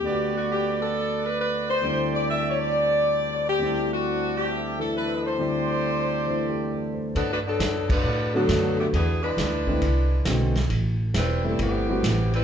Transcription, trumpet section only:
X:1
M:4/4
L:1/8
Q:"Swing" 1/4=135
K:Dmix
V:1 name="Trumpet section"
[FBd]8 | [GAcd]3 [Ac]4- [Ac] | [DAcd]4 [cde]4 | [GAcd]8 |
z8 | z8 | z8 |]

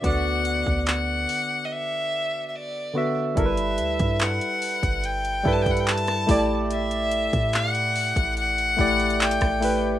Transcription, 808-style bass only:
X:1
M:4/4
L:1/16
Q:1/4=72
K:Glyd
V:1 name="808-style bass" clef=bass
D,,3 D,,3 z8 z2 | G,,,2 D,, G,,2 z2 G,,,3 G,,4 A,,,2- | A,,,3 A,,4 A,,,3 A,,,3 A,,,3 |]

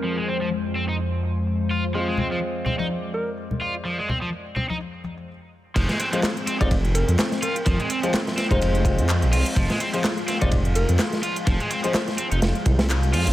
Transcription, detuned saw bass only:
X:1
M:4/4
L:1/16
Q:"Swing 16ths" 1/4=126
K:Fdor
V:1 name="Detuned saw bass" clef=bass
z16 | z16 | z16 | F,,, z6 F,,,4 F,, z4 |
F,,, z6 F,,, F,,,3 F,,2 B,,, C,, z | F,,, z6 F,,,4 F,, z4 | F,,, z6 F,,, F,,, z C,,4 F,, F,,, |]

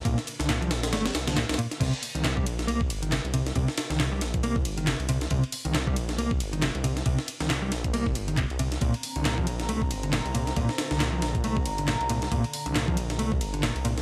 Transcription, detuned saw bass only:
X:1
M:4/4
L:1/16
Q:"Swing 16ths" 1/4=137
K:Cm
V:1 name="Detuned saw bass" clef=bass
C,, z2 C,,3 B,,,2 G,,,2 C,,3 C,, z2 | C,, z2 C,,3 B,,,2 C,,2 G,,,3 C,,3 | C,, z2 C,,3 B,,,2 C,,2 G,,,3 C,,3 | C,, z2 C,,3 B,,,2 C,,2 G,,,3 C,,3 |
C,, z2 C,,3 B,,,2 C,,2 G,,,3 C,,3 | C,, z2 C,,3 B,,,2 C,,2 G,,,3 C,,3 | C,, z2 C,,3 B,,,2 C,,2 G,,,3 C,,3 | C,, z2 C,,3 B,,,2 C,,2 G,,,3 C,,3 |]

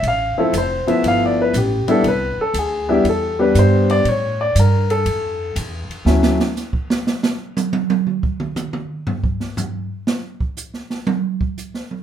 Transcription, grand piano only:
X:1
M:4/4
L:1/8
Q:"Swing" 1/4=120
K:Am
V:1 name="Grand piano"
f A c e (3f d B G A | B A ^G =G A B c d | ^c d _B A3 z2 | z8 |
z8 | z8 |]
V:2 name="Grand piano"
z [F,A,CE] z [F,A,B,E]3 z [G,B,DE] | z3 [G,B,DE] z [G,B,DG]3 | z8 | [^F,A,^CE] z6 z |
z8 | z8 |]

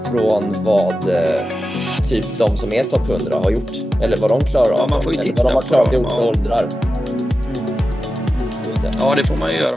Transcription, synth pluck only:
X:1
M:4/4
L:1/16
Q:1/4=124
K:F#m
V:1 name="Synth pluck"
F F z F c z F F z F F f c c z F | z F c z F F z F c z F F z F c z | F F z F c z F F z F c z F F z F | c z F F z F c z F F z F c z F F |
z F c z F F z F c z F F z F c z |]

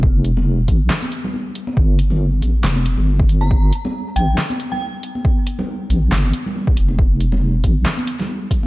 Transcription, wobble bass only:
X:1
M:4/4
L:1/16
Q:"Swing 16ths" 1/4=138
K:Fmix
V:1 name="Wobble bass" clef=bass
F,,,6 A,,,2 z8 | G,,,6 A,,,2 F,,,3 G,,,4- G,,,- | G,,,2 z4 A,,,2 z8 | z6 A,,,2 G,,,2 z4 F,,,2- |
F,,,6 A,,,2 z8 |]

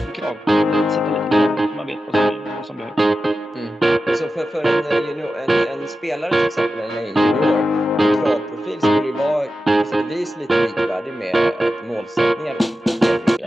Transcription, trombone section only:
X:1
M:4/4
L:1/16
Q:"Swing 16ths" 1/4=72
K:Ab
V:1 name="Trombone section" clef=bass
z2 [A,,E,C]4 [C,A,E] z3 [C,A,E] z4 z | z16 | z2 [A,,E,C]4 [C,A,E] z3 [C,A,E] z4 z | z16 |]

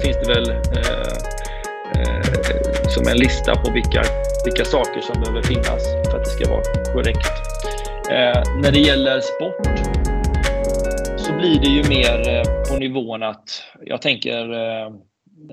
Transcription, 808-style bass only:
X:1
M:4/4
L:1/16
Q:1/4=150
K:F#
V:1 name="808-style bass" clef=bass
D,,,3 A,,,3 D,,, C,,,8- C,,, | z3 B,,,2 F,, B,, A,,,4- A,,, B,,,4 | F,,,3 F,,,3 F,,, F,,,8- F,,, | z3 G,,,3 G,, G,,,3 D,,2 G,,,4 |
D,,,3 A,,,3 D,,, C,,,8- C,,, | z3 B,,,2 F,, B,, A,,, z8 | F,,,3 F,,,3 F,,, F,,,8- F,,, | z3 G,,,3 G,, G,,,3 D,,2 G,,,4 |]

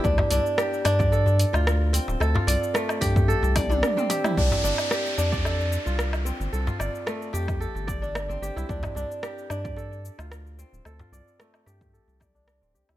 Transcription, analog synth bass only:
X:1
M:4/4
L:1/16
Q:"Swing 16ths" 1/4=111
K:Ddor
V:1 name="Analog synth bass" clef=bass
D,, z C,, z3 G,,4 z D,,3 z D,,, | D,, z C,, z3 G,,2 z C,,3 z4 | C,, z G,,, z3 F,,4 z C,,3 z G,,, | C,, z G,,, z3 F,,2 z G,,,4 G,,, G,,, C,, |
D,, z C,, z3 G,,4 z D,,3 z D,,, | D,, z C,, z3 G,,2 z C,,4 D,,, C,, D,, |]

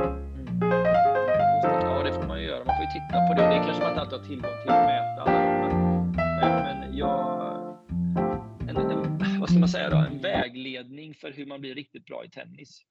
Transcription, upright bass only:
X:1
M:4/4
L:1/8
Q:"Swing" 1/4=138
K:F
V:1 name="Upright bass" clef=bass
_D,,2 B,,,2 _A,,,2 G,,,2 | F,,,2 C,, z D,,2 F,,2 | B,,2 G,,2 A,,2 B,,2 | G,,2 F,,2 E,,2 C,,2 |
z4 F,, G,, A,, B,, | C, _E, G, F, _G, E, C, _A,, |]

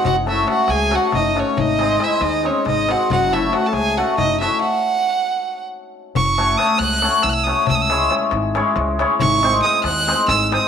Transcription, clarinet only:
X:1
M:7/8
L:1/16
Q:1/4=138
K:none
V:1 name="Clarinet"
^F2 E2 F2 ^G2 F2 ^D2 ^C2 | ^D4 E2 D2 ^C2 D2 ^F2 | ^F2 E2 F3/2 A/2 ^G2 F2 ^D2 E2 | z12 z2 |
z12 z2 | z12 z2 | z12 z2 |]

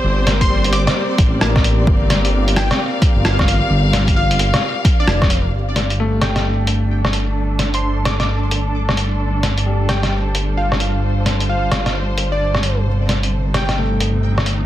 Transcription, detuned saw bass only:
X:1
M:4/4
L:1/16
Q:"Swing 16ths" 1/4=131
K:Gm
V:1 name="Detuned saw bass" clef=bass
G,,,6- G,,, z3 A,,,6 | G,,,6- G,,, z4 G,,,4 z | G,,,6- G,,, z4 z F,,,4 | G,,,16- |
G,,,16- | G,,,16- | G,,,16 | G,,,16 |]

